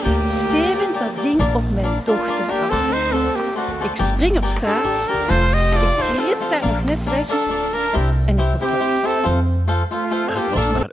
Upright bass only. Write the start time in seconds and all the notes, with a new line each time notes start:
0.06 D2
1.39 A#1
2.72 D2
4.00 G1
5.30 F1
6.64 A#1
7.96 C2
9.26 F2
10.55 A#1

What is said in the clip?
stevend dat ding op mijn dochter af. Ik spring op straat, ik rits daar nog net weg en ik word wakker. Het was maar